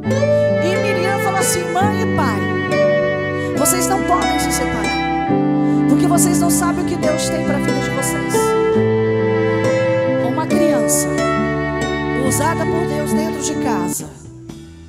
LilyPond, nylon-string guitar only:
\new Staff \with { instrumentName = "Nylon-string guitar" } { \clef bass \time 4/4 \key a \dorian \tempo 4 = 69 << { g'8 g4. <d b d' fis'>8 b4. | e'8 b4. <g c' g'>8 c'4. | e'8 g4. g'8 g4. | <a d' fis'>8 d'2 fis'4 d'8 | } \\ { a,4 e4 g,4 d4 | c4 e4 d4 g4 | c4 e4 a,4 b,8 c8 | d4 a4 a,4 a4 | } >> }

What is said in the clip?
E Miriam falou assim: mãe e pai, vocês não podem se separar, porque vocês não sabem o que Deus tem para a vida de vocês. Uma criança usada por Deus dentro de casa,